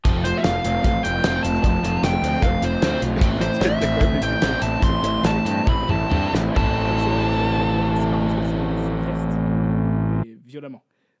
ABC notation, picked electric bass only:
X:1
M:4/4
L:1/8
Q:1/4=145
K:Am
V:1 name="Picked electric bass" clef=bass
F,,,2 F,,, F,,, A,,, F,,, F,,, F,,, | F,,, F,,, F,,, D,, F,,, F,,, D,, B,,, | A,,,2 A,,, A,,, D,, A,,, A,,, A,,, | A,,, A,,, A,,, G,, A,,, A,,, G,, A,,, |
A,,,8- | A,,,8 |]